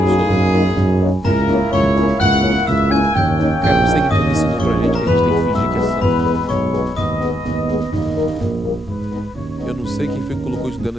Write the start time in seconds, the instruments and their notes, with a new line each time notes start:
Already playing: tuba F#2, trombone section A#3 D#4, woodwind section G#4, trumpet section G#4, glockenspiel G#5
0.06 french horn section F#3 A#3 D#4, snare
0.17 snare
0.29 tuba F#2, concert bass drum, snare
0.54 french horn section F#3 A#3 D#4
0.76 tuba F#2, concert bass drum, snare
1.01 french horn section F#3 A#3 D#4
1.24 tuba C#2, trombone section A#3 E4, trumpet section A#4, woodwind section A#4, glockenspiel A#5, concert bass drum, snare, crash
1.48 french horn section A#3 C#4 E4, snare
1.72 tuba C#2, woodwind section C#5, trumpet section C#5, glockenspiel C#6, concert bass drum, snare
1.96 french horn section A#3 C#4 E4, snare
2.08 snare
2.19 tuba C#2, trumpet section F#5, woodwind section F#5, glockenspiel F#6, concert bass drum, snare
2.43 french horn section A#3 C#4 E4
2.67 tuba C#2, trumpet section E5, woodwind section E5, glockenspiel E6, concert bass drum, snare
2.91 french horn section A#3 C#4 E4, woodwind section G#5, trumpet section G#5, glockenspiel G#6, snare
3.03 snare
3.14 tuba D#2, trombone section A#3 C#4, trumpet section G5, woodwind section G5, glockenspiel G6, concert bass drum, snare
3.39 french horn section A#3 C#4 D#4, snare
3.63 tuba A#1, woodwind section G5, trumpet section G5, glockenspiel G6, concert bass drum, snare
3.87 french horn section A#3 C#4 D#4, snare
3.99 snare
4.10 tuba D#2, woodwind section D#5, trumpet section D#5, glockenspiel D#6, concert bass drum, snare
4.35 french horn section A#3 C#4 D#4
4.58 tuba A#1, woodwind section C#5, trumpet section C#5, glockenspiel C#6, concert bass drum, snare
4.83 french horn section A#3 C#4 D#4, snare
4.94 woodwind section A#4, trumpet section A#4, glockenspiel A#5, snare
5.06 tuba E2, trombone section G#3 B3, woodwind section B4, trumpet section B4, glockenspiel B5, concert bass drum, snare, crash
5.29 french horn section G#3 B3 G#4, snare
5.53 tuba B1, woodwind section E5, trumpet section E5, glockenspiel E6, concert bass drum, snare
5.77 french horn section G#3 B3 G#4, snare
5.90 snare
6.01 tuba E2, trumpet section B4, woodwind section B4, glockenspiel B5, concert bass drum, snare
6.25 french horn section G#3 B3 G#4
6.49 tuba B1, trumpet section C#5, woodwind section C#5, glockenspiel C#6, concert bass drum, snare
6.73 french horn section G#3 B3 G#4, snare
6.86 snare
6.96 tuba D#2, trombone section G#3 B3, trumpet section D#5, woodwind section D#5, glockenspiel D#6, concert bass drum, snare
7.21 french horn section G#3 B3 G#4, snare
7.44 tuba D#2, euphonium B3, concert bass drum, snare
7.69 french horn section G#3 B3 G#4, snare
7.81 snare
7.92 tuba D#2, trombone section G3 A#3, euphonium D#4, concert bass drum, snare
8.17 french horn section G3 A#3 A#4
8.40 tuba A#1, euphonium A#3, concert bass drum, snare
8.64 french horn section G3 A#3 A#4
8.87 tuba G#2, trumpet section B4, concert bass drum
9.11 french horn section G#3 B3 D#4, woodwind section D#4 D#5, snare
9.35 tuba D#2, euphonium C#4, trumpet section C#5, concert bass drum
9.58 french horn section G#3 B3 D#4, woodwind section D#4 D#5, snare
9.82 tuba G#2, trumpet section B4, concert bass drum
10.05 french horn section G#3 B3 D#4, woodwind section D#4 D#5, snare
10.30 tuba D#2, trumpet section A#4, concert bass drum
10.53 french horn section G#3 B3 D#4, woodwind section D#4 D#5, snare
10.77 tuba G#2, euphonium C4, trumpet section G#4, concert bass drum